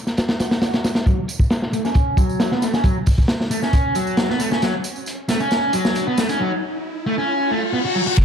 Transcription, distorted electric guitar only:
1.07 F#3
1.73 A3
1.84 C#4
2.18 F#3
2.52 B3
2.62 A3
2.74 C#4
2.84 F#3
3.51 A3
3.62 C#4
3.95 F#3
4.29 B3
4.40 A3
4.51 C#4
4.62 F#3
5.29 A3
5.40 C#4
5.73 F#3
6.07 B3
6.18 A3
6.29 C#4
6.40 F#3
7.07 A3
7.18 C#4
7.51 A3
7.73 B3
7.85 F#4
7.95 F#3
8.07 F#4
8.18 F#3

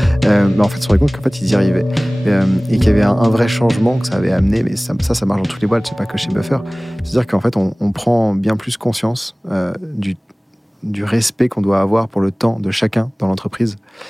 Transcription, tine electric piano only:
Already playing: B2 B3 A4 C#5 D5
1.47 B2 B3 A4
1.52 C#5 D5
2.75 B2 B3
2.81 A4 C#5
2.87 D5
5.69 A4 F#5
5.86 C#5 A5
6.12 A4 F#5
6.23 E3 B3
6.29 F#4 G4
6.35 D5
7.98 A2 A3
8.04 G4 A#4
8.10 C#5
8.91 C#5 A5
9.17 A#4 G5
9.60 G4 E5

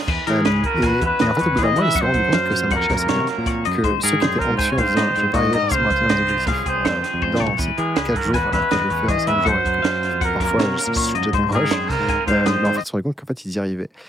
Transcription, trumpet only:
0.27 G#4
0.65 A#4
0.86 B4
1.06 B4
1.63 D#5
1.82 E5
2.01 C5
2.75 A#4
2.94 A#4
4.03 G#4
4.39 A#4
4.57 C5
4.71 C#5
4.79 C5
5.34 D#5
5.55 D#5
5.73 C5
6.48 G#4
6.68 C5
7.78 G#4
8.17 A#4
8.34 B4
8.53 B4
9.10 D#5
9.27 E5
9.48 C5
10.24 A#4
10.42 A#4
11.55 G#4
11.91 A#4
12.26 C5
12.47 C5
12.77 D#5

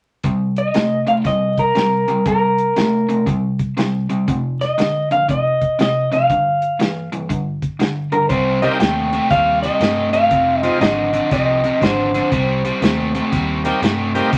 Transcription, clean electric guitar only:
0.58 D#5
1.08 F5
1.27 D#5
1.59 A#4
2.27 A#4
4.61 D#5
5.12 F5
5.30 D#5
5.82 D#5
6.13 F5
8.12 A#4
8.29 C5
8.62 D#5
8.80 G5
9.31 F5
9.62 D#5
10.13 F5
10.60 D#5
10.82 D#5
11.33 D#5
11.83 C5

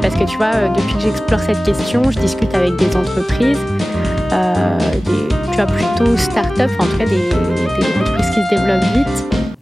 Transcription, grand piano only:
Already playing: G3 A3 C4 D4
0.52 G3 A3 C4 D#4
1.02 G3 A3 C4 D4
1.66 G3 A3 C4 D#4
2.16 G3 A3 C4 D#4
2.79 G3 A3 C4 D#4
3.29 G3 A#3 D4 D#4
3.92 G3 A#3 F4 D5
4.54 G3 A#3 D4 D#4
5.05 G3 A#3 D4 F4
5.69 G3 A#3 D4 F4
6.18 G3 A#3 D4 F4
6.80 G3 A#3 D4 F4
7.30 G3 A3 C4 D#4
7.93 G3 A3 C4 D4
8.54 G3 A3 C4 D#4
9.05 G3 A3 C4 D4
9.31 A#3 C4 D#4

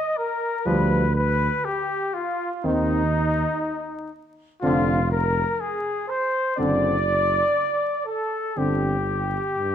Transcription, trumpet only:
Already playing: D#5
0.17 A#4
0.67 B4
1.15 B4
1.65 G4
2.14 F4
2.65 D#4
4.62 F4
5.11 A#4
5.61 G#4
6.10 C5
6.59 D5
8.09 A4
8.58 G4

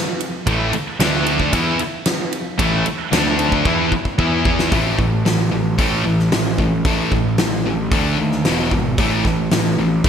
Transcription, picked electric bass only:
0.47 A1
0.74 muted picked electric bass stroke
0.99 D2
1.53 E2
2.59 A1
2.86 muted picked electric bass stroke
3.12 D2
3.65 E2
4.19 E2
4.72 A1
4.99 A1
5.25 A1
5.52 A1
5.79 A1
6.06 A1
6.32 A1
6.59 A1
6.85 A1
7.12 A1
7.39 A1
7.66 A1
7.92 D2
8.18 D#2
8.45 E1
8.72 G#1
8.98 A1
9.25 A1
9.51 A1
9.78 A1
10.04 A1

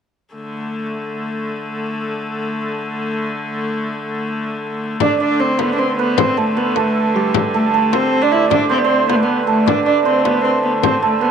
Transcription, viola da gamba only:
5.01 D4
5.21 D4
5.40 C4
5.60 B3
5.75 D4
5.79 C4
5.98 B3
6.17 C4
6.38 A3
6.57 B3
6.76 A3
7.15 G3
7.54 A3
7.72 A3
7.94 C4
8.22 D4
8.32 E4
8.51 D4
8.70 C4
8.78 B3
8.84 C4
9.09 B3
9.16 A3
9.23 B3
9.47 A3
9.68 D4
9.86 D4
10.06 C4
10.21 B3 C4
10.44 C4
10.64 B3
10.84 C4
11.03 A3
11.22 B3

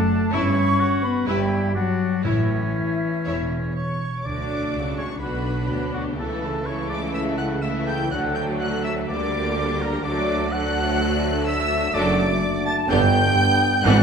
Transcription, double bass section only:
0.33 G1
1.27 G1
2.25 A1
3.26 E1
4.25 D2
4.74 C#2
5.22 B1
5.70 D2
6.19 C#2
8.12 D2
9.10 D2
10.05 D2
11.95 F#1
12.90 G1
13.84 G#1

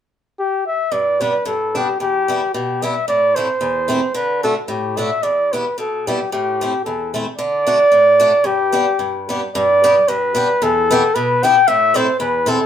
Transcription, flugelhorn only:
0.39 G4
0.67 E5
0.92 D5
1.21 B4
1.47 A4
1.78 G4
2.01 G4
2.54 G4
2.83 E5
3.08 D5
3.35 C5
4.15 B4
4.43 A4
4.69 G4
4.98 E5
5.23 D5
5.52 B4
5.79 A4
6.07 G4
6.32 G4
6.85 A4
7.37 D5
8.46 G4
9.54 D5
10.09 B4
10.63 A4
11.15 B4
11.44 G5
11.68 E5
11.96 C5
12.20 B4
12.49 A4

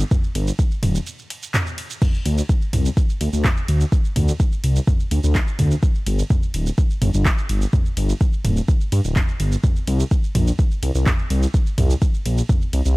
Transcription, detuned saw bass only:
0.35 G1
0.83 D1
2.25 D2
2.73 C2
3.21 D2
3.33 D2
3.68 D2
4.16 D2
4.64 C2
5.11 D2
5.24 D2
5.59 D2
6.07 G1
6.54 D1
7.02 G1
7.14 G1
7.49 G1
7.97 G1
8.45 D1
8.92 G2
9.05 D1
9.40 G1
9.87 C2
10.35 A#1
10.83 C2
10.95 C2
11.30 C2
11.78 C2
12.26 A#1
12.73 C2
12.85 C2

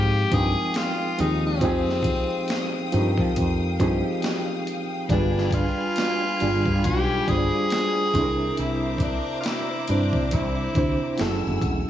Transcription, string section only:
Already playing: G#3 F5 G5 D#6
5.09 G#5 B5
8.14 C5 E5 A#5 D6
11.18 A3 F#5 G#5 E6

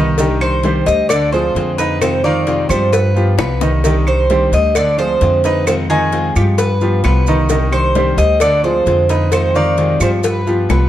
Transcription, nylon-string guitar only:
Already playing: G3 B3 F4
0.19 C3 D#3 G3 D4 G4
0.41 G3 D4 G4
0.62 C3 D#3 G3 D4 G4
0.87 G3 D4 G4
1.10 muted nylon-string guitar stroke
1.33 G#3 C4 F4
1.55 D3 G#3 C4 F4
2.01 C3 D#3 G#3 C4 F4
2.24 G#3 C4 F4
2.47 C3 D#3 G#3 C4 F4
2.70 G#3 C4 F4
2.92 muted nylon-string guitar stroke
3.14 B3 F4
3.38 G3 B3 F4
3.84 C3 D#3 G3 D4 G4
4.08 G3 D4 G4
4.30 C3 D#3 G3 D4 G4
4.53 G3 D4 G4
4.76 muted nylon-string guitar stroke
4.98 G#3 C4 F4
5.21 D3 G#3 C4 F4
5.67 C3 D#3 G#3 C4 F4
5.90 G#3 C4 F4
6.12 C3 D#3 G#3 C4 F4
6.36 G#3 C4 F4
6.58 muted nylon-string guitar stroke
6.81 B3 F4
7.04 G3 B3 F4
7.49 C3 D#3 G3 D4 G4
7.72 G3 D4 G4
7.95 C3 D#3 G3 D4 G4
8.18 G3 D4 G4
8.40 muted nylon-string guitar stroke
8.63 G#3 C4 F4
8.87 D3 G#3 C4 F4
9.31 C3 D#3 G#3 C4 F4
9.54 G#3 C4 F4
9.77 C3 D#3 G#3 C4 F4
10.00 G#3 C4 F4
10.24 muted nylon-string guitar stroke
10.47 B3 F4
10.70 G3 B3 F4

